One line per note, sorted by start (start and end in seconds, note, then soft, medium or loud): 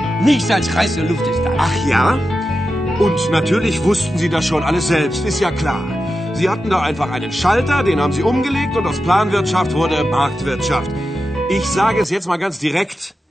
0.00 1.54 E3 medium
0.00 0.43 A4 medium
0.04 0.28 A1 loud
0.23 0.79 A3 medium
0.33 0.41 A1 medium
0.41 0.58 A2 medium
0.41 0.98 C#4 medium
0.41 0.78 G#4 medium
0.60 0.93 E2 medium
0.60 1.58 G#4 medium
0.80 1.16 A3 medium
0.80 1.16 G#4 medium
0.98 1.30 A1 medium
0.98 1.08 B3 medium
1.08 1.35 C#4 soft
1.17 1.59 A3 medium
1.17 1.56 B4 loud
1.36 1.52 E1 medium
1.36 1.59 C#4 medium
1.55 1.79 F#1 loud
1.55 3.04 E3 medium
1.55 1.93 A4 medium
1.73 2.29 A3 medium
1.83 1.91 F#1 medium
1.92 2.08 F#2 loud
1.92 2.48 C#4 medium
1.92 2.30 G#4 medium
2.11 2.35 F#1 loud
2.11 3.09 A4 medium
2.30 2.67 A3 medium
2.30 2.65 A4 medium
2.49 2.65 F#1 medium
2.49 2.86 C#4 medium
2.68 2.84 E1 medium
2.68 3.09 A3 medium
2.68 2.87 F#4 medium
2.86 3.05 E1 loud
2.86 2.96 B3 medium
2.86 4.34 B4 medium
2.96 3.09 C#4 soft
3.05 3.29 G#1 loud
3.05 4.56 F#3 medium
3.24 3.80 B3 medium
3.33 3.42 G#1 medium
3.43 3.59 G#2 medium
3.43 3.98 D#4 medium
3.62 3.94 D#2 medium
3.62 5.69 G#4 medium
3.81 4.17 B3 medium
4.00 4.32 G#1 medium
4.00 4.37 D#4 medium
4.19 4.60 B3 medium
4.38 4.54 B1 loud
4.38 4.60 D#4 medium
4.57 4.81 C#2 medium
4.57 6.07 E3 medium
4.57 4.76 E4 medium
4.75 5.12 B3 soft
4.75 5.34 F#4 medium
4.85 4.93 C#2 medium
4.94 5.10 C#3 medium
4.94 5.31 C#4 medium
5.13 5.37 C#2 medium
5.13 5.49 B3 medium
5.31 5.87 C#4 medium
5.31 5.90 G#4 medium
5.51 5.67 C#2 medium
5.51 6.11 B3 medium
5.69 5.86 B1 medium
5.69 6.11 G#4 medium
5.88 6.04 B1 medium
5.88 6.44 C#4 medium
5.88 6.61 E4 medium
6.07 6.31 A1 loud
6.07 7.57 E3 medium
6.26 6.64 A3 medium
6.36 6.44 A1 medium
6.45 6.61 A2 medium
6.45 6.82 C#4 soft
6.63 6.96 E2 medium
6.63 7.01 A3 medium
6.83 7.38 C#4 medium
7.01 7.33 A1 medium
7.01 7.62 A3 medium
7.21 7.62 G#4 medium
7.39 7.55 E1 medium
7.39 7.62 C#4 medium
7.58 7.82 F#1 medium
7.58 9.09 E3 medium
7.58 7.77 F#4 medium
7.77 8.14 A3 soft
7.77 8.36 F#4 medium
7.86 7.94 F#1 medium
7.95 8.11 F#2 medium
7.95 8.32 C#4 medium
8.14 8.38 F#1 medium
8.14 8.51 A3 medium
8.34 8.89 C#4 medium
8.34 8.39 B4 medium
8.52 8.68 F#1 medium
8.52 9.12 A3 medium
8.52 8.90 A4 medium
8.71 8.87 E1 medium
8.71 9.13 F#4 medium
8.90 9.09 E1 medium
8.90 9.13 C#4 medium
8.90 9.29 G#4 medium
9.09 9.33 G#1 medium
9.09 10.59 F#3 medium
9.27 9.64 B3 medium
9.27 9.64 F#4 medium
9.36 9.45 G#1 medium
9.46 9.62 G#2 medium
9.46 9.82 D#4 medium
9.64 9.97 D#2 medium
9.64 10.02 B3 medium
9.64 9.85 F#4 medium
9.83 10.40 D#4 medium
9.83 10.26 B4 medium
10.02 10.34 G#1 medium
10.02 10.63 B3 medium
10.21 10.63 F#4 medium
10.26 10.37 A4 medium
10.40 10.56 B1 medium
10.40 10.50 C#4 medium
10.50 10.63 D#4 soft
10.59 10.83 C#2 medium
10.59 12.04 E3 medium
10.59 10.78 B4 medium
10.78 11.14 B3 soft
10.78 11.35 G#4 medium
10.87 10.95 C#2 medium
10.96 11.12 C#3 medium
10.96 11.34 C#4 medium
11.15 11.39 C#2 medium
11.15 11.52 B3 medium
11.34 11.90 C#4 medium
11.34 11.62 B4 medium
11.53 11.69 C#2 medium
11.53 12.04 B3 medium
11.62 11.90 C#5 medium
11.72 11.88 B1 medium
11.72 11.81 F#4 medium
11.81 12.04 G#4 medium
11.91 12.04 B1 medium
11.91 12.04 C#4 medium
11.91 12.04 B4 medium